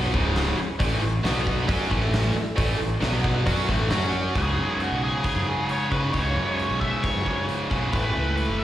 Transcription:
Already playing: B1 B2 F#3 B3 C#4 E4 G#4 C#5
0.03 snare
0.13 C#1 C#2 G#2 C#3, kick
0.36 snare, open hi-hat
0.58 muted distorted electric guitar stroke, muted fingered electric bass stroke
0.79 A1 A2 E3 A3 E4 A4 E5, kick, open hi-hat, cowbell
1.02 A1 A2 E3
1.23 B1 B2 F#3 B3 F#4 B4 F#5, snare, open hi-hat, cowbell
1.47 kick, cowbell
1.67 F#2 F#3 A3 C#4 E4 F#4 A4 E5, kick, open hi-hat, cowbell
1.90 A1 A2 E3 A3, kick
2.13 snare, open hi-hat, cowbell
2.34 muted distorted electric guitar stroke, muted fingered electric bass stroke, cowbell
2.56 A1 A2 E3 A3, kick, open hi-hat, cowbell
2.79 A1 A2 E3
3.00 B1 B2 F#3 B3 F#4 B4 F#5, snare, open hi-hat, cowbell
3.24 kick, cowbell
3.46 F#2 F#3 A3 C#4 E4 F#4 A4 E5, kick, open hi-hat, cowbell
3.67 A1 A2 E3 A3, kick
3.90 F#2 F#3 C#4 F#4 C#5 F#5, snare, open hi-hat, cowbell
4.12 cowbell
4.34 C#2 G#2 C#3 G#4, kick, open hi-hat
4.59 F#2
4.80 F#4, open hi-hat
4.92 B1
5.04 G#4
5.24 G#4, kick, open hi-hat
5.36 F#2
5.69 C#5, open hi-hat
5.90 C#2 G#2 C#3 B4, kick
6.13 C#2 G#2 C#3 C#5, kick, open hi-hat
6.36 F#2
6.57 C#5, open hi-hat
6.71 B1
6.80 E5, kick
7.03 C#5, kick, open hi-hat
7.16 F#2
7.26 kick
7.49 open hi-hat
7.70 B1 C#2 G#2 C#3, kick
7.92 A1 A2 E3 A3 B4, kick, open hi-hat
8.16 C#2
8.36 B4, open hi-hat
8.49 F#1
8.59 E5

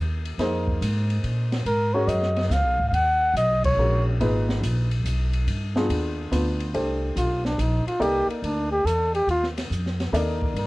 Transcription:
Already playing: D#2
0.25 ride
0.38 F2 A#3 D#4 G#4 C5, snare, ride
0.68 kick
0.81 G#2, hi-hat pedal, ride
1.10 ride
1.23 A#2, ride
1.52 snare, ride
1.65 G#2 A#4, ride
1.94 G#3 C#4 F#4 A#4 C#5
2.07 F#2 D#5, hi-hat pedal, ride
2.22 snare
2.36 snare, ride
2.47 C#2 D#5, snare, hi-hat pedal
2.52 F5
2.64 B1
2.78 G#1, kick
2.89 D#2 F5
2.94 F#5, ride
3.34 B1 D#5, hi-hat pedal, ride
3.64 C#5, kick, ride
3.77 A#1 G#3 C#4 F#4 A#4
4.19 G#1 A#2 D#4 G#4 B4, ride
4.49 snare
4.61 A#1, hi-hat pedal, ride
4.91 ride
5.04 B1, hi-hat pedal, ride
5.33 ride
5.47 G2, ride
5.76 B3 D4 F4 G#4, snare
5.89 D#2, ride
6.31 D2 B3 D4 F4 B4, hi-hat pedal, ride
6.60 ride
6.74 C2 A3 D4 G4 C5, ride
7.16 B1 F4, hi-hat pedal, ride
7.45 D4, snare
7.58 A#1 D#4, hi-hat pedal, ride
7.86 F4, muted upright bass stroke, ride
8.00 C2 A#3 D#4 G4 A4 D5, ride
8.27 A#3, muted upright bass stroke, ride
8.42 D2 D4, ride
8.72 G4
8.85 E2 A4, hi-hat pedal, ride
9.15 G4, ride
9.27 D#2 F4, ride
9.43 snare
9.58 snare, ride
9.70 F2, hi-hat pedal
9.86 snare
10.00 snare, ride
10.12 D#2 A#3 D#4 A4 D5, hi-hat pedal, ride
10.42 kick
10.54 G2, ride
10.58 A#4

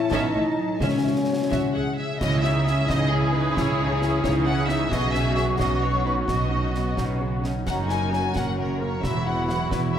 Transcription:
Already playing: A2 E3 C#4 E4 A4 C#5 E5 A5
0.11 A1 B3 C#4 D#4 D#5 E5 A5, concert bass drum, snare
0.22 C#6
0.34 A1 A3 C#4 E5
0.57 F#3 C#5
0.69 A4
0.80 C#2 C#3 G#3 C#4 C#5 E5 G#5, concert bass drum, snare
0.94 G#3
1.04 C#2 C#4 E4 E5
1.16 G#4
1.28 C#5
1.40 E5
1.50 C#2 F#4 C#5 E5 G#5, concert bass drum, snare
1.64 C#6
1.74 C#2 G#4 E5 F#5 G#5
1.87 E5
1.98 G#4 C#5 E5
2.09 G#4
2.20 C#2 C#3 E3 C#4 E4 G#4 D#5 D#6, concert bass drum, snare, crash
2.32 G#3
2.43 C#4 D#4 E4 E5, snare
2.55 G#4
2.66 C#4 E4 D#5 E5, snare
2.77 E5
2.87 C#2 C#3 E3 C#4 D#4 E4 D#5 G#5, concert bass drum, snare
3.00 D#6
3.11 C#4 E4 G#4 G#5
3.23 E5
3.33 C#4 D#4 B4 D#5
3.45 G#4
3.55 C#2 C#3 E3 C#4 E4 C#5, concert bass drum, snare
3.66 G#3
3.77 C#4 D#4 E4
3.89 G#4
4.00 C#4 E4 D#5, snare
4.11 E5
4.23 C#2 C#3 E3 C#4 D#4 E4 C#5 G#5, concert bass drum, snare
4.34 D#6
4.46 C#4 E4 F#5 G#5
4.57 E5
4.67 C#4 D#4 D#5 E5, snare
4.79 G#4
4.90 B1 B2 F#3 B3 C#4 F#4 G#4 D#5 C#6, concert bass drum, snare
5.01 F#3
5.13 C#4 D#4 F#4 E5, snare
5.24 B4
5.35 B3 F#4 C#5 E5, snare
5.46 F#5
5.57 B1 B2 F#3 C#4 D#4 F#4 D#5 B5, concert bass drum, snare
5.80 B3 F#4 C#5 B5
5.92 F#5
6.03 C#4 D#4 B4 C#5
6.15 B4
6.27 B1 B2 F#3 B3 C#4 F#4 D#5, concert bass drum, snare
6.39 F#3
6.49 C#4 D#4 F#4
6.61 B4
6.72 B3 F#4 C#5, snare
6.85 F#5
6.96 B1 B2 C#4 D#4 B5, concert bass drum, snare
7.19 C#3 B3 F#4 B5
7.32 F#5
7.42 C#3 C#4 D#4 C#5, snare
7.55 B4
7.66 F#1 F#2 C#4 D#4 F#4 F#5 A#5, concert bass drum, snare, crash
7.78 C#3
7.89 A#3 F#4 A#4 G#5, snare
8.01 A#4
8.12 F#3 A#3 C#4 F#4 C#5 G#5, snare
8.23 F#5
8.35 F#1 F#2 A#3 C#4 F#4 A#4 F#5 A#5, concert bass drum, snare
8.47 C#6
8.58 C#4 F#4 A#4 A#5
8.70 F#5
8.80 F#3 A#3 A#4 C#5
8.92 A#4
9.03 E1 E2 F#3 E4 F#4 E5 B5, concert bass drum, snare
9.16 B2
9.26 B3 E4 F#4 F#5
9.38 B4
9.48 F#3 B3 F#4 E5 F#5, snare
9.61 F#5
9.71 E1 E2 B3 E4 F#4 B4 B5, concert bass drum, snare
9.83 E6
9.94 F#3 F#4 E5 B5

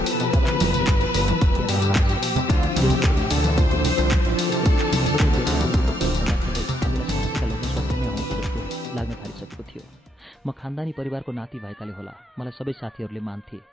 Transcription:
Already playing: F3 B3 E4 A4 B4 A5 E6
0.06 F3 B4, open hi-hat, tambourine
0.20 B2, closed hi-hat, tambourine
0.32 B2 F3 B3 E4 B4, kick, closed hi-hat, tambourine
0.47 D3, clap, closed hi-hat
0.60 F1 E3, open hi-hat, tambourine, high conga
0.74 G1 F3, closed hi-hat, tambourine, low conga
0.87 G1 G3, kick, clap, closed hi-hat, tambourine
1.01 B2, closed hi-hat, tambourine
1.14 G1 D3, open hi-hat, tambourine
1.28 E3, closed hi-hat, tambourine, high conga
1.41 F1 F3, kick, closed hi-hat, tambourine
1.55 G3, closed hi-hat
1.68 G2 B2 G4, open hi-hat, tambourine
1.82 D3, closed hi-hat, tambourine
1.95 E3, kick, clap, closed hi-hat, tambourine, high conga
2.09 F3, closed hi-hat, tambourine
2.22 F3 C4 D6, open hi-hat, tambourine
2.35 C3, closed hi-hat, tambourine, low conga
2.48 D2 C3 F3 D4 E4 F4 C5, kick, closed hi-hat, ride, tambourine
2.63 D3, closed hi-hat
2.76 C2 E3 G4, open hi-hat, ride, tambourine, high conga
2.90 F3, closed hi-hat, tambourine, low conga
3.03 D2 A3, kick, clap, closed hi-hat, ride, tambourine
3.17 C3, closed hi-hat, tambourine
3.30 D2 D3 A4, open hi-hat, ride, tambourine
3.44 E3, closed hi-hat, tambourine, high conga
3.57 F3 D4 E4 C5, kick, closed hi-hat, ride, tambourine
3.71 A3, closed hi-hat
3.85 C3 C5, open hi-hat, ride, tambourine, low conga
3.97 C2 D3 F3 D4 E4 C5, closed hi-hat, tambourine
4.11 E3, kick, clap, closed hi-hat, ride, tambourine, high conga
4.25 A1 F3, closed hi-hat
4.39 F3 A4 F6, open hi-hat, ride, tambourine
4.52 C3, closed hi-hat, tambourine
4.65 C3 F3 D4 E4 D5, kick, closed hi-hat, ride, tambourine
4.79 D3, clap, closed hi-hat
4.92 C2 E3, open hi-hat, ride, tambourine, high conga
5.06 D2 F3, closed hi-hat, tambourine, low conga
5.20 D2 A3, kick, clap, closed hi-hat, ride, tambourine
5.33 C3, closed hi-hat, tambourine
5.47 D2 D3, open hi-hat, ride, tambourine
5.60 E3, closed hi-hat, tambourine, high conga
5.73 C2 F3, kick, closed hi-hat, ride, tambourine
5.87 A3, closed hi-hat
6.00 D1 C3 F3 D4 E4 C5, open hi-hat, ride, tambourine
6.14 D3, closed hi-hat, tambourine
6.28 E3, kick, clap, closed hi-hat, ride, tambourine, high conga
6.42 F3, closed hi-hat
6.55 F3, open hi-hat, ride, tambourine
6.69 C3, closed hi-hat, tambourine, low conga
6.81 C2 B2 E3 C4 D4 G4 B4 B5 E6, kick, closed hi-hat, ride, tambourine
6.96 C3, closed hi-hat
7.08 G1 D3 A4, open hi-hat, ride, tambourine, high conga
7.23 E3, closed hi-hat, tambourine, low conga
7.36 C2 G3, kick, clap, closed hi-hat, ride, tambourine
7.50 B2, closed hi-hat, tambourine
7.63 C2 C3, open hi-hat, ride, tambourine
7.77 D3, closed hi-hat, tambourine, high conga
7.89 E3 C4 D4 B4, kick, closed hi-hat, ride, tambourine
8.04 G3, closed hi-hat
8.17 B2 B4, open hi-hat, ride, tambourine, low conga
8.30 G1 C3 E3 C4 D4 B4, closed hi-hat, tambourine
8.43 D3, kick, clap, closed hi-hat, ride, tambourine, high conga
8.58 G1 E3, closed hi-hat
8.71 E3 G4, open hi-hat, ride, tambourine
8.84 B2, closed hi-hat, tambourine
8.97 B2 E3 C4 D4 C5, kick, closed hi-hat, ride, tambourine
9.11 C3, clap, closed hi-hat
9.25 G1 D3, open hi-hat, ride, tambourine, high conga
9.38 C2 E3, closed hi-hat, tambourine, low conga
9.52 C2 G3, kick, clap, closed hi-hat, ride, tambourine
9.66 B2, closed hi-hat, tambourine
9.79 C2 C3, open hi-hat, ride, tambourine
9.92 D3, closed hi-hat, tambourine, high conga
10.06 G1 E3, kick, closed hi-hat, ride, tambourine
10.20 G3, closed hi-hat, tambourine
10.33 G1 B2, open hi-hat, ride, tambourine
10.47 C3, closed hi-hat, tambourine
10.60 D3, kick, clap, closed hi-hat, ride, tambourine, high conga
10.74 E3, closed hi-hat, tambourine
10.87 E3, open hi-hat, ride, tambourine
11.01 G1 B2, closed hi-hat, tambourine, low conga

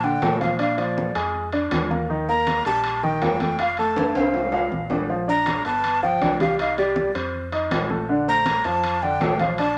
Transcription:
Already playing: A#2
0.04 D3 D4 G5, high conga
0.22 A#2 A3 A4, high conga, high timbale, low timbale
0.40 F3 F4 F5, high conga, high timbale
0.59 D4 D5 F5, high conga, high timbale
0.78 F3 F4 D5, high conga, high timbale
0.97 high conga, low timbale
1.15 F2 G#3 G#4, high conga, high timbale
1.34 high conga
1.52 D4 D5, high conga, high timbale
1.71 D#2, high conga, high timbale, low timbale
1.91 A#3 A#4, high conga
2.10 D#3 D#4, high conga
2.28 A#3 A#4 A#5, high conga
2.47 high conga, high timbale, low timbale
2.65 A#1 G3 G4 A5, high conga, high timbale
2.84 high conga, high timbale
3.03 D#3 D#4 G5, high conga
3.22 F1 A#3 A#4, high conga, high timbale, low timbale
3.40 A3 A4, high conga, high timbale
3.59 F4 F5, high conga, high timbale
3.77 A3 A4 A5, high conga, high timbale
3.96 high conga, high timbale
4.15 C2 C4 C5 F5, high conga, high timbale
4.34 high conga, low timbale
4.52 F4 F5, high conga, low timbale
4.72 A#1, high conga
4.90 D4 D5, high conga, low timbale
5.10 F3 F4, high conga
5.28 D4 D5 A#5, high conga
5.46 high conga, high timbale, low timbale
5.65 G1 B3 B4 A5, high conga, high timbale
5.84 high conga, high timbale
6.03 F3 F4 G5, high conga
6.21 C2 D4 D5, high conga, high timbale, low timbale
6.40 G3 G4 F5, high conga, high timbale
6.59 D#4 D#5 F5, high conga, high timbale
6.77 G3 G4 D5, high conga, high timbale
6.96 high conga, low timbale
7.15 F2 C4 C5, high conga, high timbale
7.34 high conga
7.52 D#4 D#5, high conga, high timbale
7.71 A#1, high conga, high timbale, low timbale
7.90 A3 A4, high conga
8.09 D3 D4, high conga
8.27 A3 C5 A#5, high conga
8.46 high conga, high timbale, low timbale
8.64 F2 F3 F4 A5, high conga, high timbale
8.84 high conga, high timbale
9.02 D3 D4 G5, high conga
9.21 A#1 A3 A4, high conga, high timbale, low timbale
9.39 F3 F4 F5, high conga, high timbale
9.58 D4 D5 A5, high conga, high timbale

